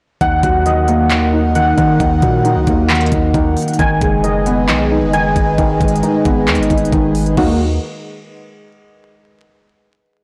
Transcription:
0.21 0.42 D#2 loud
0.21 0.64 D#3 medium
0.21 3.76 D#3 medium
0.21 3.76 D#4 medium
0.21 3.76 A#4 medium
0.21 1.54 F#5 loud
0.21 3.76 F#5 medium
0.21 kick loud
0.21 closed hi-hat medium
0.43 1.74 D#2 loud
0.43 1.55 F#3 medium
0.43 kick loud
0.43 closed hi-hat medium
0.66 1.09 D#3 medium
0.66 3.35 D#5 medium
0.66 closed hi-hat medium
0.88 2.00 A#3 loud
0.88 closed hi-hat medium
1.10 1.54 D#3 medium
1.10 clap loud
1.10 closed hi-hat medium
1.33 2.45 D#4 medium
1.55 1.99 D#3 medium
1.55 3.79 F#5 loud
1.55 closed hi-hat medium
1.78 1.99 D#3 loud
1.78 kick loud
1.78 closed hi-hat medium
2.00 2.22 D#2 loud
2.00 2.43 D#3 medium
2.00 kick loud
2.00 closed hi-hat medium
2.22 2.57 A#2 loud
2.22 3.34 F#3 medium
2.22 kick loud
2.22 closed hi-hat medium
2.45 2.88 D#3 medium
2.45 3.79 D#4 medium
2.45 closed hi-hat medium
2.56 2.67 C#2 loud
2.67 3.10 D#2 loud
2.67 3.79 A#3 medium
2.67 kick loud
2.67 closed hi-hat medium
2.89 3.33 D#3 medium
2.89 clap loud
2.89 closed hi-hat medium
2.95 closed hi-hat medium
3.01 closed hi-hat medium
3.06 closed hi-hat medium
3.12 3.33 D#2 loud
3.12 3.79 D#4 medium
3.12 kick loud
3.12 closed hi-hat medium
3.34 3.56 D#2 loud
3.34 3.78 D#3 medium
3.34 kick loud
3.34 closed hi-hat medium
3.57 closed hi-hat soft
3.57 open hi-hat medium
3.62 closed hi-hat medium
3.68 closed hi-hat medium
3.73 closed hi-hat medium
3.79 4.01 G#1 loud
3.79 4.23 D#3 medium
3.79 7.34 G#3 medium
3.79 7.34 G#4 medium
3.79 7.34 B4 medium
3.79 7.34 D#5 medium
3.79 5.12 G#5 loud
3.79 kick loud
3.79 closed hi-hat medium
4.01 4.70 F#1 loud
4.01 5.13 G#3 medium
4.01 kick loud
4.01 closed hi-hat medium
4.23 4.67 D#3 medium
4.23 6.92 D#5 medium
4.23 closed hi-hat medium
4.46 5.58 B3 loud
4.46 closed hi-hat medium
4.69 5.04 B1 loud
4.69 5.12 D#3 medium
4.69 clap loud
4.69 closed hi-hat medium
4.91 6.03 D#4 medium
5.02 5.34 F#1 loud
5.13 5.57 D#3 medium
5.13 7.37 G#5 loud
5.13 closed hi-hat medium
5.36 5.57 G#1 loud
5.36 kick loud
5.36 closed hi-hat medium
5.58 5.80 G#1 loud
5.58 6.02 D#3 medium
5.58 kick loud
5.58 closed hi-hat medium
5.81 6.02 G#1 loud
5.81 6.93 G#3 medium
5.81 kick loud
5.81 closed hi-hat medium
5.88 closed hi-hat medium
5.96 closed hi-hat medium
6.03 6.46 D#3 medium
6.03 7.36 D#4 medium
6.03 closed hi-hat medium
6.25 6.49 G#1 loud
6.25 7.37 B3 loud
6.25 kick loud
6.25 closed hi-hat medium
6.48 6.61 D#2 loud
6.48 6.91 D#3 medium
6.48 clap loud
6.48 closed hi-hat medium
6.55 6.70 G#1 loud
6.55 closed hi-hat medium
6.63 closed hi-hat medium
6.70 6.92 G#1 loud
6.70 7.36 D#4 medium
6.70 kick loud
6.70 closed hi-hat medium
6.78 closed hi-hat medium
6.85 closed hi-hat medium
6.92 7.36 G#1 loud
6.92 7.36 D#3 medium
6.92 kick loud
6.92 closed hi-hat medium
7.15 closed hi-hat medium
7.15 open hi-hat medium
7.26 closed hi-hat soft
7.37 7.79 D#2 loud
7.37 7.58 D#3 medium
7.37 7.58 F#3 medium
7.37 7.58 A#3 medium
7.37 7.58 D#4 medium
7.37 7.58 D#4 loud
7.37 7.58 F#4 medium
7.37 kick loud
7.37 crash medium

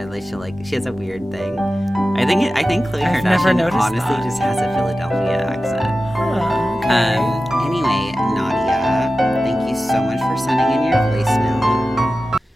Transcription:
0.00 0.34 G1 soft
0.00 0.35 G2 soft
0.00 0.38 G3 soft
0.00 0.37 B3 soft
0.00 0.37 D4 soft
0.00 1.40 G5 medium
0.34 0.74 G1 soft
0.34 0.75 G2 soft
0.77 1.15 G3 soft
0.77 1.15 B3 soft
0.77 1.15 D4 soft
1.20 1.56 G3 soft
1.20 1.56 B3 soft
1.20 1.56 D4 soft
1.38 1.58 B4 soft
1.38 1.58 D5 medium
1.58 1.94 G2 medium
1.58 1.92 D5 medium
1.58 1.94 G5 medium
1.95 2.29 G3 soft
1.95 2.29 B3 soft
1.95 2.29 D4 soft
1.95 2.21 G5 medium
1.95 2.22 B5 medium
2.21 2.31 A5 medium
2.29 2.62 G3 soft
2.29 2.63 B3 soft
2.29 2.63 D4 soft
2.29 2.63 D5 medium
2.29 2.65 G5 medium
2.63 3.00 A1 medium
2.63 2.98 D5 medium
2.63 3.00 F#5 medium
3.01 3.34 D3 soft
3.01 3.35 C4 soft
3.01 3.35 D4 soft
3.01 3.35 F#5 medium
3.01 3.35 A5 medium
3.35 3.69 D3 soft
3.35 3.69 C4 soft
3.35 3.69 D4 soft
3.35 3.70 A5 medium
3.35 3.72 C6 medium
3.72 4.06 B1 soft
3.72 4.05 G5 medium
3.72 4.06 B5 medium
4.06 4.39 G3 soft
4.06 4.39 B3 soft
4.06 4.39 D4 soft
4.06 4.40 F#5 medium
4.06 4.42 A5 medium
4.41 4.74 G3 soft
4.41 4.74 B3 soft
4.41 4.75 D4 soft
4.41 4.57 D5 medium
4.41 4.60 G5 loud
4.57 4.74 D5 medium
4.57 4.76 F#5 medium
4.74 5.10 B1 medium
4.74 5.09 D5 medium
4.74 5.10 G5 medium
5.10 5.43 G3 soft
5.10 5.44 B3 soft
5.10 5.44 D4 soft
5.10 5.26 B4 medium
5.10 5.29 E5 medium
5.26 5.61 B4 medium
5.26 5.63 D5 medium
5.47 5.78 G3 soft
5.47 5.78 B3 soft
5.47 5.79 D4 soft
5.63 5.80 C5 medium
5.63 5.80 E5 medium
5.80 6.15 A1 medium
5.80 6.13 E5 medium
5.80 6.15 A5 medium
6.15 6.48 G3 soft
6.15 6.48 C4 soft
6.15 6.49 E4 soft
6.15 6.41 A5 medium
6.15 6.42 C6 medium
6.41 6.50 B5 medium
6.50 6.81 G3 soft
6.50 6.81 C4 soft
6.50 6.82 E4 soft
6.50 6.82 E5 medium
6.50 6.84 A5 loud
6.83 7.17 B1 medium
6.83 7.15 E5 medium
6.83 7.16 G#5 loud
7.17 7.49 D3 soft
7.17 7.49 B3 soft
7.17 7.50 E4 medium
7.17 7.50 G#5 medium
7.17 7.51 B5 medium
7.51 7.82 D3 soft
7.51 7.82 B3 soft
7.51 7.82 E4 soft
7.51 7.83 B5 medium
7.51 7.85 D6 loud
7.84 8.18 C2 medium
7.84 8.16 A5 medium
7.84 8.18 C6 loud
8.17 8.49 C3 soft
8.17 8.49 A3 soft
8.17 8.49 E4 medium
8.17 8.50 G5 medium
8.17 8.52 B5 medium
8.50 8.83 C3 medium
8.50 8.83 A3 medium
8.50 8.83 E4 medium
8.50 8.68 E5 medium
8.50 8.68 A5 loud
8.68 8.84 E5 medium
8.68 8.85 G5 loud
8.84 9.19 C2 medium
8.84 9.17 E5 medium
8.84 9.18 A5 loud
9.18 9.51 C3 medium
9.18 9.52 A3 soft
9.18 9.52 E4 medium
9.18 9.35 C5 medium
9.18 9.37 F#5 loud
9.36 9.70 C5 medium
9.36 9.72 E5 medium
9.55 9.86 C3 medium
9.55 9.86 A3 medium
9.55 9.86 E4 medium
9.89 10.22 C2 medium
9.89 10.20 E5 medium
9.89 10.21 G5 loud
10.21 10.55 C3 soft
10.21 10.55 B3 medium
10.21 10.55 E4 medium
10.21 10.48 G5 medium
10.21 10.49 B5 loud
10.49 10.58 A5 loud
10.58 10.91 C3 medium
10.58 10.91 B3 soft
10.58 10.92 E4 medium
10.58 10.92 E5 medium
10.58 10.94 G5 loud
10.92 11.27 A1 medium
10.92 11.26 C5 medium
10.92 11.27 F#5 loud
11.27 11.61 C3 medium
11.27 11.61 A3 medium
11.27 11.61 F#4 medium
11.27 11.61 F#5 medium
11.27 11.62 A5 loud
11.62 11.96 C3 soft
11.62 11.96 A3 medium
11.62 11.96 F#4 medium
11.62 11.97 A5 medium
11.62 11.98 C6 loud
11.97 12.34 A#1 medium
11.97 12.32 A#5 medium
11.97 12.32 C#6 loud
12.33 12.38 E3 medium
12.33 12.38 C#6 medium
12.33 12.38 E6 loud

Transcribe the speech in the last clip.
or like she'll like she has a weird thing. I think it, I think Khloe I've Kardashian honestly that. just has a Philadelphia accent. Huh, okay. Um. Anyway, Nadia, thank you so much for sending in your voice note.